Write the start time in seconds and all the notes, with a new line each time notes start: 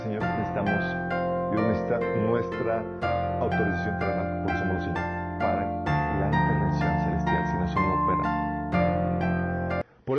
Already playing: A1 A2 A3 C4 F4 A4 C5 D5 E5 F5 A5
0.20 F1 F2 F5 A5
0.66 F3 E5 G5
1.10 C4 C5 F5
1.56 A3 A#4 D5
2.01 C4 A4 C5
2.51 A3 F4 A4
3.01 F1 F2 D5 F5
3.51 F3 E5 G5
4.00 D4 D5 F5
4.48 F4 E5 G5
4.95 D4 F5 A5
5.40 A3 D5 F5
5.86 D2 F5 A5
6.32 F3 G5 A#5
6.80 D4 F5 A5
7.26 F4 G5 A#5
7.75 D4 A5 C6
8.23 A3 F5 A5
8.72 F1 F2 D5 F5
9.20 F3 E5 G5
9.70 D4 D5 F5